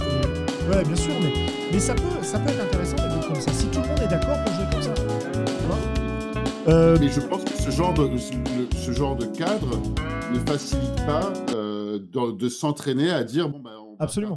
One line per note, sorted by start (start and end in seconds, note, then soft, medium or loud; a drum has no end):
0.00 0.18 E2 loud
0.00 1.71 D3 medium
0.00 1.71 F#3 medium
0.00 1.71 G#3 medium
0.00 0.43 B3 medium
0.00 1.68 B3 medium
0.00 0.44 D4 medium
0.00 1.71 E4 medium
0.00 0.44 F#4 medium
0.00 0.26 D5 loud
0.05 0.47 G#4 medium
0.10 closed hi-hat medium
0.23 0.43 E2 loud
0.23 0.72 B4 medium
0.23 kick loud
0.23 closed hi-hat medium
0.35 closed hi-hat medium
0.48 snare loud
0.60 0.70 E2 loud
0.60 closed hi-hat medium
0.72 0.93 E3 medium
0.72 0.95 B3 medium
0.72 0.95 D4 medium
0.72 0.95 F#4 medium
0.72 0.96 G#4 medium
0.72 kick medium
0.72 closed hi-hat medium
0.85 closed hi-hat medium
0.97 1.18 E3 loud
0.97 1.75 G#4 loud
0.97 kick medium
0.97 closed hi-hat medium
1.10 1.63 B3 medium
1.10 1.63 D4 medium
1.10 1.63 F#4 medium
1.10 1.63 G#4 medium
1.10 snare soft
1.10 closed hi-hat soft
1.22 closed hi-hat medium
1.35 1.45 E2 medium
1.35 closed hi-hat medium
1.48 snare loud
1.60 snare soft
1.60 closed hi-hat medium
1.72 2.13 A1 loud
1.72 3.95 C#3 medium
1.72 3.46 E3 medium
1.72 3.95 G3 medium
1.72 3.46 A3 medium
1.72 2.53 B3 medium
1.72 2.53 C#4 medium
1.72 3.46 E4 medium
1.72 2.53 E4 medium
1.72 2.53 G4 medium
1.72 1.99 A4 medium
1.72 closed hi-hat medium
1.84 closed hi-hat medium
1.97 2.21 G4 medium
1.97 kick loud
1.97 closed hi-hat medium
2.11 closed hi-hat medium
2.22 2.48 G4 medium
2.22 closed hi-hat medium
2.35 2.55 A2 loud
2.35 closed hi-hat soft
2.47 2.75 B4 loud
2.47 snare loud
2.60 closed hi-hat medium
2.72 2.93 C#2 medium
2.72 2.95 B3 medium
2.72 2.95 C#4 medium
2.72 2.95 E4 medium
2.72 2.95 G4 medium
2.72 2.98 A4 medium
2.72 kick loud
2.72 closed hi-hat medium
2.85 closed hi-hat medium
2.97 3.18 A1 loud
2.97 3.44 E5 loud
2.97 kick medium
2.97 closed hi-hat medium
3.10 3.47 B3 medium
3.10 3.47 C#4 medium
3.10 3.48 E4 medium
3.10 3.47 G4 medium
3.10 snare soft
3.10 closed hi-hat soft
3.22 closed hi-hat medium
3.35 closed hi-hat medium
3.47 3.57 A1 loud
3.47 5.94 A3 medium
3.47 3.87 C4 medium
3.47 3.87 C#4 medium
3.47 3.97 F4 medium
3.47 3.88 F4 medium
3.47 3.88 G4 medium
3.47 3.96 C5 medium
3.47 snare loud
3.60 3.70 G1 medium
3.60 kick loud
3.60 snare soft
3.60 closed hi-hat medium
3.73 3.82 E2 medium
3.73 4.75 E5 loud
3.73 closed hi-hat medium
3.84 3.95 D#2 medium
3.84 closed hi-hat medium
3.95 4.17 D2 loud
3.95 4.95 D3 medium
3.95 4.95 F#3 medium
3.95 4.42 A3 medium
3.95 4.95 C#4 medium
3.95 4.43 C#4 medium
3.95 5.94 E4 medium
3.95 4.43 E4 medium
3.95 4.43 F#4 medium
3.95 kick loud
3.95 closed hi-hat medium
4.10 closed hi-hat medium
4.22 4.42 D2 loud
4.22 kick loud
4.22 closed hi-hat medium
4.34 closed hi-hat medium
4.47 snare loud
4.59 4.70 D2 loud
4.59 closed hi-hat medium
4.72 4.92 D3 medium
4.72 4.94 A3 medium
4.72 4.95 C#4 medium
4.72 4.95 E4 medium
4.72 4.95 F#4 medium
4.72 4.88 D5 loud
4.72 kick medium
4.72 closed hi-hat medium
4.84 5.23 B4 medium
4.84 closed hi-hat medium
4.96 5.17 A2 loud
4.96 5.96 C#3 medium
4.96 5.96 G#3 medium
4.96 5.07 B3 medium
4.96 5.96 B3 medium
4.96 5.07 C#4 medium
4.96 5.07 E4 medium
4.96 5.07 G#4 medium
4.96 kick medium
4.96 closed hi-hat medium
5.08 5.62 B3 medium
5.08 5.62 C#4 medium
5.08 5.62 E4 medium
5.08 5.62 G#4 medium
5.08 snare soft
5.08 closed hi-hat medium
5.21 5.67 F#3 medium
5.21 closed hi-hat medium
5.34 5.44 A2 medium
5.34 closed hi-hat medium
5.47 5.94 E5 medium
5.47 snare loud
5.59 5.69 A1 medium
5.59 snare soft
5.59 closed hi-hat medium
5.65 5.74 B3 medium
5.71 5.82 C#2 medium
5.71 6.35 A3 loud
5.71 open hi-hat medium
5.83 5.94 C2 medium
5.83 closed hi-hat medium
5.95 6.17 B1 medium
5.95 6.57 A3 medium
5.95 6.57 C#4 soft
5.95 6.58 D4 medium
5.95 6.58 F#4 medium
5.95 kick medium
5.95 closed hi-hat medium
6.08 closed hi-hat soft
6.20 closed hi-hat medium
6.33 6.44 B1 medium
6.33 6.68 A3 medium
6.33 closed hi-hat soft
6.46 snare loud
6.67 6.77 A#3 medium
6.67 closed hi-hat medium
6.71 6.92 C#2 medium
6.71 kick medium
6.75 7.27 B3 medium
6.82 closed hi-hat soft
6.96 7.17 A1 medium
6.96 kick medium
6.96 closed hi-hat medium
7.08 closed hi-hat soft
7.20 7.51 A3 medium
7.20 7.52 C#4 medium
7.20 7.52 D4 medium
7.20 7.52 F#4 medium
7.20 closed hi-hat medium
7.26 7.49 F#3 medium
7.33 closed hi-hat medium
7.47 7.77 G#3 medium
7.47 snare medium
7.59 7.69 A1 medium
7.59 kick medium
7.59 closed hi-hat soft
7.70 7.82 C#2 medium
7.70 8.51 G#3 medium
7.70 8.51 B3 medium
7.70 8.51 C#4 medium
7.70 8.52 E4 medium
7.70 closed hi-hat medium
7.76 8.02 A3 medium
7.84 7.94 D2 medium
7.84 closed hi-hat soft
7.96 8.17 C#2 medium
7.96 kick medium
7.96 closed hi-hat medium
8.00 8.48 G#3 medium
8.21 closed hi-hat medium
8.33 8.45 C#2 medium
8.33 closed hi-hat soft
8.46 8.60 G#3 medium
8.46 snare medium
8.71 8.92 E2 medium
8.71 9.44 F#3 medium
8.71 kick medium
8.71 closed hi-hat medium
8.84 closed hi-hat soft
8.96 9.17 C#2 medium
8.96 kick medium
8.96 closed hi-hat medium
9.21 9.52 G#3 medium
9.21 9.52 B3 medium
9.21 9.52 C#4 medium
9.21 9.52 E4 medium
9.21 closed hi-hat medium
9.34 closed hi-hat soft
9.47 snare medium
9.60 9.70 B1 medium
9.71 9.82 B1 medium
9.71 9.87 G#3 medium
9.71 9.87 B3 medium
9.71 9.87 C#4 medium
9.71 9.87 E4 medium
9.71 closed hi-hat medium
9.84 9.94 A#1 medium
9.84 closed hi-hat soft
9.96 10.17 A1 medium
9.96 10.44 E3 medium
9.96 10.57 G#3 medium
9.96 10.57 B3 medium
9.96 10.57 C#4 medium
9.96 10.58 E4 medium
9.96 kick medium
9.96 closed hi-hat medium
10.10 closed hi-hat soft
10.22 closed hi-hat medium
10.35 10.45 A1 medium
10.35 closed hi-hat soft
10.47 snare loud
10.60 closed hi-hat soft
10.72 10.99 B1 medium
10.72 10.99 C#4 medium
10.72 kick medium
10.72 closed hi-hat medium
10.84 closed hi-hat soft
10.97 11.17 G#1 medium
10.97 11.23 B3 medium
10.97 kick medium
10.97 closed hi-hat medium
11.10 closed hi-hat soft
11.22 11.47 F#3 medium
11.22 11.52 G#3 medium
11.22 11.53 B3 medium
11.22 11.53 C#4 medium
11.22 11.53 E4 medium
11.22 closed hi-hat medium
11.35 closed hi-hat medium
11.47 11.53 F#3 medium
11.47 snare medium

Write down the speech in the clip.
Et... Hein, ouais, bien sûr, mais, mais ça, peut, ça peut être intéressant, des groupes comme ça. Si tout le monde est d'accord pour jouer comme ça. Tu vois? Ah oui, oui, tout à fait. Euh, mais je pense que ce genre de, ce, genre de cadre ne facilite pas de, s'entraîner à dire bon, ben, on va Absolument.